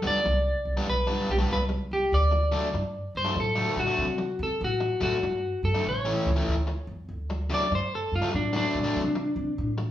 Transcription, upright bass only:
0.04 0.18 D2 medium
0.25 0.52 C2 medium
0.65 0.80 C2 medium
0.88 1.14 B1 medium
1.29 1.43 B1 medium
1.51 1.77 C2 medium
1.91 2.05 C2 medium
2.12 2.53 D2 loud
2.74 3.00 G2 medium
3.15 3.29 G2 medium
3.36 3.63 A2 medium
3.76 3.91 A2 medium
3.98 4.25 C3 medium
4.39 4.53 C3 medium
4.61 4.87 A2 loud
5.01 5.16 A2 medium
5.22 5.49 G2 medium
5.63 5.77 G2 medium
5.85 6.11 A1 medium
6.25 6.40 C#2 medium
6.47 6.74 D2 medium
6.87 7.02 E2 medium
7.09 7.49 D2 medium
7.71 7.98 G2 medium
8.12 8.26 G2 medium
8.34 8.60 A2 medium
8.74 8.88 A2 medium
8.96 9.22 C3 medium
9.36 9.50 C3 loud
9.58 9.84 A2 medium

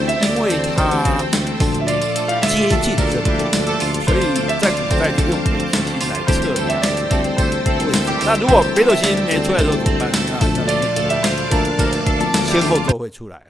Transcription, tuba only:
0.00 0.15 D2 loud
0.23 0.43 D2 medium
0.50 0.70 D2 loud
0.78 0.98 D2 loud
1.05 1.25 D2 loud
1.33 1.53 D2 loud
1.60 2.00 D2 loud
2.43 2.63 D2 loud
2.71 2.91 D2 medium
2.98 3.18 D2 loud
3.25 3.45 D2 loud
3.53 3.73 D2 loud
3.81 4.00 D2 loud
4.08 4.28 D2 loud
4.36 4.55 D2 medium
4.63 4.83 D2 loud
4.91 5.11 D2 loud
5.18 5.38 D2 loud
5.46 5.66 D2 medium
5.73 5.93 D2 loud
6.01 6.21 D2 medium
6.28 6.48 D2 loud
6.56 6.76 D2 loud
6.84 7.03 D2 loud
7.11 7.31 D2 loud
7.38 7.58 D2 loud
7.66 7.86 D2 loud
7.94 8.13 D2 loud
8.21 8.41 D2 loud
8.49 8.68 D2 loud
9.04 9.24 D2 loud
9.31 9.51 D2 loud
9.59 9.78 D2 loud
9.86 10.06 D2 loud
10.14 10.34 D2 loud
10.41 10.81 D2 loud
10.96 11.16 D2 medium
11.24 11.44 D2 loud
11.52 11.71 D2 medium
11.79 11.99 D2 loud
12.07 12.26 D2 loud
12.34 12.54 D2 loud
12.62 12.81 D2 loud
12.89 12.93 D2 loud

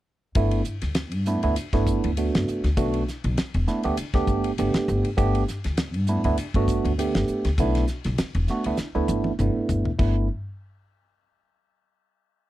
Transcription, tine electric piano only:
0.35 0.61 A3 loud
0.35 0.61 B3 medium
0.35 0.61 D4 medium
0.35 0.62 E4 loud
1.27 1.40 A3 medium
1.27 1.40 B3 medium
1.27 1.40 D4 medium
1.27 1.41 E4 medium
1.43 1.54 A3 medium
1.43 1.54 B3 medium
1.43 1.55 D4 medium
1.43 1.54 E4 medium
1.58 1.65 D4 soft
1.58 1.65 F#4 soft
1.73 2.10 A3 loud
1.73 2.10 B3 medium
1.73 2.10 D4 medium
1.73 2.10 E4 loud
2.18 2.68 A3 medium
2.18 2.68 B3 medium
2.18 2.68 D4 medium
2.18 2.68 F#4 medium
2.77 3.02 A3 loud
2.77 3.03 B3 medium
2.77 3.02 D4 loud
2.77 3.03 F#4 loud
3.68 3.81 A3 medium
3.68 3.81 B3 medium
3.68 3.81 D4 medium
3.68 3.81 E4 medium
3.84 3.95 A3 medium
3.84 3.95 B3 medium
3.84 3.96 D4 medium
3.84 3.96 G4 loud
3.98 4.06 D4 soft
3.98 4.06 E4 soft
4.14 4.51 A3 loud
4.14 4.50 B3 medium
4.14 4.51 D4 medium
4.14 4.51 G4 loud
4.59 5.09 A3 medium
4.59 5.09 B3 medium
4.59 5.09 D4 medium
4.59 5.09 G4 medium
5.17 5.43 A3 loud
5.17 5.43 B3 loud
5.17 5.43 D4 medium
5.17 5.43 G4 loud
5.50 5.57 D4 soft
5.50 5.57 G4 soft
6.09 6.22 A3 medium
6.09 6.22 B3 medium
6.09 6.22 D4 medium
6.09 6.22 E4 medium
6.25 6.36 A3 medium
6.25 6.36 B3 medium
6.25 6.36 D4 medium
6.25 6.36 E4 medium
6.38 6.46 D4 soft
6.38 6.46 G4 soft
6.56 6.92 A3 loud
6.56 6.91 B3 medium
6.56 6.92 D4 medium
6.56 6.92 F#4 loud
6.98 7.49 A3 medium
6.98 7.49 B3 medium
6.98 7.49 D4 medium
6.98 7.49 G4 medium
7.59 7.84 A3 loud
7.59 7.84 B3 medium
7.59 7.84 D4 medium
7.59 7.84 E4 loud
8.49 8.63 A3 medium
8.49 8.63 B3 medium
8.49 8.63 D4 medium
8.49 8.63 F#4 medium
8.66 8.77 A3 medium
8.66 8.77 B3 medium
8.66 8.77 D4 medium
8.66 8.77 E4 medium
8.80 8.87 D4 soft
8.80 8.88 E4 soft
8.95 9.32 A3 loud
8.95 9.32 B3 medium
8.95 9.31 D4 medium
8.95 9.31 E4 loud
9.40 9.90 A3 medium
9.40 9.90 B3 medium
9.40 9.90 D4 medium
9.40 9.90 E4 medium
9.99 10.27 A3 medium
9.99 10.27 B3 medium
9.99 10.27 D4 medium
9.99 10.27 E4 medium

